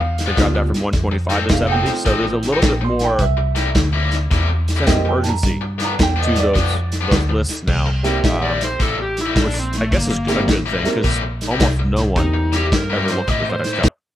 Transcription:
Already playing: fingered electric bass E2, upright piano F5
0.18 snare, closed hi-hat
0.26 overdriven electric guitar G2 F3 B3 D4
0.37 fingered electric bass D2, upright piano G3 B3 D4 F4, kick, snare, closed hi-hat
0.55 muted overdriven electric guitar stroke
0.74 muted fingered electric bass stroke, snare, closed hi-hat
0.93 fingered electric bass F2, kick, snare, closed hi-hat
1.11 muted overdriven electric guitar stroke
1.29 overdriven electric guitar F3 C4 D#4 A4, snare, closed hi-hat
1.49 fingered electric bass F1, upright piano G#3 B3 D4 E4, muted overdriven electric guitar stroke, kick, snare, closed hi-hat
1.53 upright piano F5
1.67 overdriven electric guitar F3 C4 D#4 A4, upright piano F#5
1.72 upright piano G5
1.86 upright piano A3 C4 D#4 F4, muted fingered electric bass stroke, snare, closed hi-hat
2.05 fingered electric bass A1, overdriven electric guitar F3 C4 D#4 A4, kick, closed hi-hat
2.25 muted overdriven electric guitar stroke
2.43 snare, closed hi-hat
2.53 overdriven electric guitar F3 C4 D#4 A4
2.62 fingered electric bass A#1, kick, snare, closed hi-hat
2.81 upright piano C6, muted overdriven electric guitar stroke
2.99 snare, closed hi-hat
3.05 upright piano G5
3.18 fingered electric bass C2, upright piano E5, kick, closed hi-hat
3.37 muted overdriven electric guitar stroke
3.55 overdriven electric guitar C3 G3 A#3 E4, snare, closed hi-hat
3.75 fingered electric bass D2, muted overdriven electric guitar stroke, kick, snare, closed hi-hat
3.93 overdriven electric guitar C3 G3 A#3 E4
4.11 snare, closed hi-hat
4.31 fingered electric bass E2, overdriven electric guitar C3 G3 A#3 E4, kick, snare, closed hi-hat
4.49 muted overdriven electric guitar stroke
4.68 snare, closed hi-hat
4.76 overdriven electric guitar C3 G3 A#3 E4
4.86 fingered electric bass F2, upright piano A#3 C4 E4 G4 D#5, kick, snare, closed hi-hat
5.05 upright piano G5, muted overdriven electric guitar stroke
5.23 upright piano A5, snare, closed hi-hat
5.29 upright piano A#5
5.43 fingered electric bass G2, kick, closed hi-hat
5.61 muted overdriven electric guitar stroke
5.78 overdriven electric guitar G2 F3 B3 D4, snare, closed hi-hat
5.84 upright piano A#5
5.99 fingered electric bass E2, upright piano G5, muted overdriven electric guitar stroke, kick, snare, closed hi-hat
6.16 overdriven electric guitar G2 F3 B3 D4
6.22 upright piano D#5
6.36 upright piano D5, snare, closed hi-hat
6.54 fingered electric bass F2, overdriven electric guitar G2 F3 B3 D4, kick, snare, closed hi-hat
6.73 muted overdriven electric guitar stroke
6.92 snare, closed hi-hat
7.01 overdriven electric guitar G2 F3 B3 D4
7.11 fingered electric bass D2, kick, snare, closed hi-hat
7.29 muted overdriven electric guitar stroke
7.48 muted fingered electric bass stroke, snare, closed hi-hat
7.67 fingered electric bass C2, kick, crash
7.86 muted overdriven electric guitar stroke
8.03 overdriven electric guitar C3 G3 A#3 E4, upright piano G3 A#3 C4 E4 G4, snare, closed hi-hat
8.24 fingered electric bass A#1, electric slide guitar E5, muted overdriven electric guitar stroke, kick, snare, closed hi-hat
8.42 overdriven electric guitar C3 G3 A#3 E4, electric slide guitar D5
8.61 electric slide guitar C5, snare, closed hi-hat
8.79 fingered electric bass A1, overdriven electric guitar C3 G3 A#3 E4, electric slide guitar A4, kick, snare, closed hi-hat
8.98 electric slide guitar G4, muted overdriven electric guitar stroke
9.17 snare, closed hi-hat
9.21 electric slide guitar E4
9.26 overdriven electric guitar C3 G3 A#3 E4
9.36 fingered electric bass A#1, kick, snare, closed hi-hat
9.40 electric slide guitar D4
9.54 muted overdriven electric guitar stroke
9.59 electric slide guitar C4
9.73 snare, closed hi-hat
9.78 electric slide guitar A3
9.92 fingered electric bass G1, kick, snare, closed hi-hat
9.96 electric slide guitar A#3
10.10 muted overdriven electric guitar stroke
10.27 overdriven electric guitar C3 G3 A#3 E4, upright piano G3 A#3 C4 E4 G4, snare, closed hi-hat
10.47 fingered electric bass A1, muted overdriven electric guitar stroke, kick, snare, closed hi-hat
10.66 overdriven electric guitar C3 G3 A#3 E4
10.84 upright piano G3 A#3 C4 E4 A#4, muted fingered electric bass stroke, snare, closed hi-hat
11.04 fingered electric bass A#1, overdriven electric guitar C3 G3 A#3 E4, kick, closed hi-hat
11.23 muted overdriven electric guitar stroke
11.41 snare, closed hi-hat
11.51 overdriven electric guitar C3 G3 A#3 E4
11.60 fingered electric bass C2, kick, snare, closed hi-hat
11.79 muted overdriven electric guitar stroke
11.96 snare, closed hi-hat
12.16 fingered electric bass E2, upright piano E3 G3 A#3 C4 G4, electric slide guitar D#4, kick, closed hi-hat
12.34 muted overdriven electric guitar stroke
12.52 overdriven electric guitar C3 G3 A#3 E4, electric slide guitar G4, snare, closed hi-hat
12.72 fingered electric bass G2, electric slide guitar A#4, muted overdriven electric guitar stroke, kick, snare, closed hi-hat
12.90 overdriven electric guitar C3 G3 A#3 E4
13.08 snare, closed hi-hat
13.12 electric slide guitar C5
13.28 fingered electric bass A2, overdriven electric guitar C3 G3 A#3 E4, electric slide guitar D#5, kick, closed hi-hat
13.45 muted overdriven electric guitar stroke
13.49 electric slide guitar C5
13.64 snare, closed hi-hat
13.73 overdriven electric guitar C3 G3 A#3 E4
13.83 fingered electric bass A#2, kick, snare, closed hi-hat

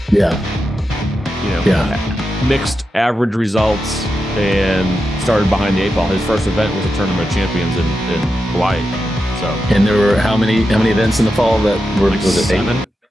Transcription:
0.08 kick
0.20 kick
0.31 picked electric bass C#1, distorted electric guitar C#2 G#2, snare, crash
0.43 picked electric bass C#1, distorted electric guitar C#2 G#2
0.55 picked electric bass C#1, distorted electric guitar C#2 G#2, kick
0.78 kick, crash
0.90 picked electric bass D1, distorted electric guitar D2 A2
1.02 picked electric bass C#1, distorted electric guitar C#2 G#2, kick
1.14 kick
1.25 picked electric bass E1, distorted electric guitar E2 B2 E3, snare, crash
1.49 kick
1.59 picked electric bass C#1, distorted electric guitar C#2 G#2 C#3
1.72 kick, crash
1.84 picked electric bass C#1, distorted electric guitar C#2 G#2
1.95 picked electric bass A1, distorted electric guitar A2 E3, kick
2.07 picked electric bass C#1, distorted electric guitar C#2 G#2, kick
2.18 picked electric bass G#1, distorted electric guitar G#2 D#3 G#3, snare, crash
2.42 picked electric bass C#1, distorted electric guitar C#2 G#2 C#3, kick
2.65 kick, clap
3.57 picked electric bass D1, distorted electric guitar D2 A2 D3, kick, crash
3.82 picked electric bass D1
4.05 picked electric bass D1, kick, crash
4.28 picked electric bass D1
4.52 picked electric bass D1, kick, snare, crash
4.75 picked electric bass D1
4.98 picked electric bass D1, kick, crash
5.21 picked electric bass B1, distorted electric guitar D2 A2 D3
5.44 picked electric bass D1, distorted electric guitar D2 A2 D3, kick, crash
5.69 picked electric bass B1
5.91 picked electric bass D1, kick, crash
6.15 picked electric bass D1
6.37 picked electric bass D1, kick, snare, crash
6.84 picked electric bass D2, kick, crash
7.07 picked electric bass A#1, distorted electric guitar D2 A2 D3
7.30 picked electric bass B1, distorted electric guitar B2 F#3 B3, kick, crash
7.55 picked electric bass B1
7.76 picked electric bass B1, kick, crash
8.01 picked electric bass B1
8.23 picked electric bass B1, kick, snare, crash
8.48 picked electric bass B1
8.70 picked electric bass B1, kick, crash
8.93 picked electric bass A1, distorted electric guitar B2 F#3 B3
9.17 picked electric bass B1, distorted electric guitar B2 F#3 B3, kick, crash
9.42 picked electric bass A1
9.64 picked electric bass B1, kick, crash
9.89 picked electric bass B1
10.10 picked electric bass B1, kick, snare, crash
10.57 picked electric bass B1, kick, crash
10.80 picked electric bass B1, distorted electric guitar B2 F#3 B3
11.04 picked electric bass C#1, distorted electric guitar C#2 G#2 C#3, kick, crash
11.28 picked electric bass C#1
11.51 picked electric bass C#1, kick, crash
11.75 picked electric bass C#1
11.97 picked electric bass C#1, kick, snare, crash
12.22 picked electric bass C#1
12.43 picked electric bass C#1, kick, crash
12.67 picked electric bass B1, distorted electric guitar C#2 G#2 C#3

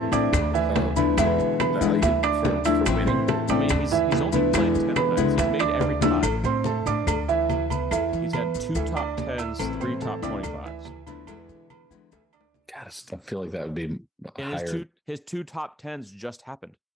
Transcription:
Already playing: nylon-string guitar E3 A3 C4 E4
0.12 upright bass A2, nylon-string guitar A3 C4 E4, grand piano D4 D5 D6, high conga, high timbale, maracas
0.33 upright bass D2, muted nylon-string guitar stroke, high bongo, high conga, low conga, high timbale, claves, maracas
0.54 grand piano E3 E4 E5, high conga, maracas
0.76 high bongo, low bongo, high conga, high timbale, low timbale, maracas
0.96 nylon-string guitar F3 A3 D4 E4, grand piano B3 B4 B5, high conga, maracas
1.17 upright bass E2, nylon-string guitar B2 D3 G#3 B3 E4, grand piano E3 E4 E5, high bongo, high timbale, claves, maracas
1.38 upright bass E3, high bongo, high conga, maracas
1.60 grand piano B3 B4 B5, high bongo, high conga, high timbale, claves, maracas
1.81 nylon-string guitar D3 G#3 B3 E4, upright bass E3, high conga, maracas
2.02 upright bass D2, grand piano E3 E4 E5, muted nylon-string guitar stroke, high bongo, high conga, high timbale, maracas
2.23 grand piano D4 D5 D6, high bongo, high conga, high timbale, claves, maracas
2.44 high bongo, low bongo, high conga, low timbale, maracas
2.65 nylon-string guitar F3 A3 D4 E4, grand piano E4 E5 E6, high timbale, maracas
2.86 upright bass A1, nylon-string guitar E3 A3 C4 E4, high bongo, high timbale, claves, maracas
3.07 upright bass A2, grand piano C4 C5 C6, high conga, maracas
3.28 grand piano A3 A4 A5, high bongo, high conga, high timbale, maracas
3.48 upright bass A1, nylon-string guitar A3 C4 E4, grand piano D4 D5 D6, high conga, high timbale, maracas
3.69 upright bass D2, muted nylon-string guitar stroke, high bongo, high conga, low conga, high timbale, claves, maracas
3.91 grand piano E3 E4 E5, high conga, low conga, maracas
4.11 high bongo, low bongo, high conga, high timbale, low timbale, maracas
4.32 nylon-string guitar F3 A3 D4 E4, grand piano B3 B4 B5, high conga, maracas
4.53 upright bass E2, nylon-string guitar B2 D3 G#3 B3 E4, grand piano E3 E4 E5, high bongo, high conga, high timbale, claves, maracas
4.75 upright bass E3, high bongo, high conga, maracas
4.96 grand piano B3 B4 B5, high bongo, high conga, high timbale, claves, maracas
5.17 upright bass C#2, nylon-string guitar D3 G#3 B3 E4, high conga, maracas
5.38 upright bass D2, grand piano E3 E4 E5, muted nylon-string guitar stroke, high bongo, high conga, high timbale, maracas
5.59 grand piano D4 D5 D6, high bongo, high conga, high timbale, claves, maracas
5.80 high bongo, high conga, high timbale, maracas
6.01 nylon-string guitar F3 A3 D4 E4, grand piano E4 E5 E6, low bongo, high conga, low timbale, maracas
6.23 upright bass A1, cowbell, low agogo, claves, maracas
6.43 upright bass A2, grand piano C4 C5 C6, low agogo, maracas
6.64 grand piano A3 A4 A5, cowbell, high conga, maracas
6.86 upright bass A2, grand piano D4 D5 D6, high conga, low agogo, maracas
7.07 upright bass D2, cowbell, high conga, low conga, low agogo, claves, maracas
7.28 grand piano E3 E4 E5, high conga, maracas
7.49 cowbell, high conga, low timbale, low agogo, maracas
7.70 grand piano B3 B4 B5, cowbell, high conga, low agogo, maracas
7.91 upright bass E2, grand piano E3 E4 E5, cowbell, low agogo, claves, maracas
8.12 upright bass E3, cowbell, high conga, maracas
8.33 grand piano B3 B4 B5, cowbell, high conga, low agogo, claves, maracas
8.54 upright bass A1, cowbell, high conga, maracas
8.75 upright bass D2, grand piano E3 E4 E5, cowbell, low agogo, maracas
8.96 grand piano D4 D5 D6, high conga, low agogo, claves, maracas
9.17 cowbell, high conga, low timbale, maracas
9.38 grand piano E4 E5 E6, cowbell, high conga, low agogo, maracas
9.59 upright bass A1, nylon-string guitar E3 A3 C4 E4, cowbell, high conga, low agogo, claves, maracas
9.80 upright bass A2, grand piano C4 C5 C6, high conga, low agogo, maracas
10.01 grand piano A3 A4 A5, cowbell, high conga, maracas
10.22 upright bass C2, nylon-string guitar A3 C4 E4, grand piano D4 D5 D6, high conga, low agogo, maracas
10.43 upright bass D2, muted nylon-string guitar stroke, cowbell, high conga, low conga, low agogo, claves, maracas
10.64 grand piano E3 E4 E5, high conga, maracas
10.85 cowbell, high conga, low timbale, low agogo, maracas
11.07 nylon-string guitar F3 A3 D4 E4, grand piano B3 B4 B5, cowbell, high conga, low agogo, maracas
11.27 upright bass E2, nylon-string guitar B2 D3 G#3 B3 E4, grand piano E3 E4 E5, cowbell, low agogo, claves, maracas
11.49 upright bass E3, cowbell, high conga, maracas
11.70 grand piano B3 B4 B5, cowbell, high conga, low agogo, claves, maracas
11.90 nylon-string guitar D3 G#3 B3 E4, upright bass E3, cowbell, high conga, maracas
12.12 upright bass D2, grand piano E3 E4 E5, muted nylon-string guitar stroke, cowbell, high bongo, high conga, low agogo, maracas
12.33 grand piano D4 D5 D6, high conga, low agogo, claves, maracas
12.41 low bongo
12.54 cowbell, low bongo, high conga, low timbale, maracas
12.75 nylon-string guitar F3 A3 D4 E4, grand piano E4 E5 E6, cowbell, high conga, low agogo, maracas
12.84 low bongo

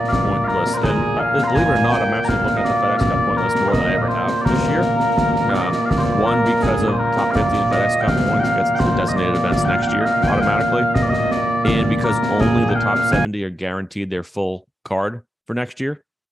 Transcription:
Already playing: bagpipes A#2 A#3
0.08 bagpipes D5 F5
0.12 concert bass drum, snare
0.44 bagpipes A#4 F5
0.48 snare
0.66 snare
0.74 bagpipes A#4 C5
0.84 bagpipes G#4, concert bass drum, snare
1.19 bagpipes F5
1.38 snare
1.44 bagpipes A#5 C6
1.55 bagpipes G#5, concert bass drum, snare
1.75 snare
1.91 bagpipes G5, snare
2.25 bagpipes F5 A#5
2.29 concert bass drum, snare
2.47 snare
2.57 bagpipes D#5
2.64 bagpipes D5, snare
2.97 bagpipes D5 F5
3.01 concert bass drum, snare
3.37 bagpipes A#4, snare
3.55 snare
3.69 bagpipes D#5 F5
3.73 concert bass drum, snare
3.98 bagpipes D5 F5
4.08 bagpipes C5, snare
4.28 snare
4.42 bagpipes A#4 D5
4.46 concert bass drum, snare
4.64 snare
4.82 snare
5.00 snare
5.18 concert bass drum, snare
5.36 snare
5.50 bagpipes D5 F5
5.54 snare
5.61 bagpipes D#5
5.67 bagpipes D5
5.72 snare
5.85 bagpipes F5
5.90 bagpipes D5, concert bass drum, snare
5.98 bagpipes C5
6.04 bagpipes D5
6.26 bagpipes A#4, snare
6.45 snare
6.62 bagpipes G#4, concert bass drum, snare
6.88 bagpipes C5 D5
6.99 bagpipes A#4
7.17 snare
7.31 bagpipes F5
7.35 bagpipes D5, concert bass drum, snare
7.54 snare
7.71 bagpipes D#5, snare
8.01 bagpipes G5
8.07 bagpipes F5, concert bass drum, snare
8.25 snare
8.40 bagpipes F5 G5
8.44 snare
8.75 bagpipes G5
8.79 bagpipes C5, concert bass drum, snare
9.08 bagpipes D#5
9.16 bagpipes D5, snare
9.34 snare
9.47 bagpipes D5 F5
9.52 concert bass drum, snare
9.65 bagpipes G5
9.69 bagpipes F5
9.82 bagpipes G5
9.88 bagpipes F5
10.01 bagpipes D#5
10.05 bagpipes F5, snare
10.23 bagpipes G5, concert bass drum, snare
10.28 bagpipes G5 G#5
10.41 bagpipes F5, snare
10.59 snare
10.95 bagpipes D#5, concert bass drum, snare
11.02 bagpipes D5
11.09 bagpipes D#5
11.13 snare
11.31 bagpipes D5, snare
11.64 bagpipes D5 F5, concert bass drum, snare
12.04 bagpipes A#4, snare
12.23 snare
12.40 bagpipes G#4, concert bass drum, snare
12.69 bagpipes G5
12.76 bagpipes F5
12.95 snare
13.12 bagpipes G#5, concert bass drum, snare

